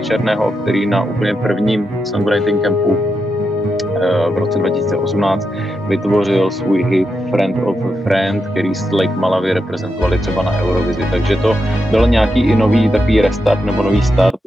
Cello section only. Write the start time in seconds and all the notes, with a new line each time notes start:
0.18 B2
0.43 B2
0.67 B2
0.92 B2
1.17 B2
1.42 B2
1.66 B2
1.91 B2
2.15 G#2
2.40 G#2
2.65 G#2
2.89 G#2
3.15 G#2
3.40 G#2
3.64 G#2
3.88 G#2
4.12 G#2
4.37 G#2
4.62 G#2
4.86 G#2
5.11 G#2
5.35 G#2
5.60 G#2
5.84 G#2
6.09 B2
6.33 B2
6.58 B2
6.82 B2
7.07 B2
7.32 B2
7.56 B2
7.81 B2
8.05 G#2
8.30 G#2
8.55 G#2
8.79 G#2
9.04 G#2
9.29 G#2
9.53 G#2
9.77 G#2
10.02 G#2
10.51 G#2
11.01 G#2
11.49 G#2
11.99 G#2
12.48 G#2
12.97 G#2
13.46 G#2
13.95 B2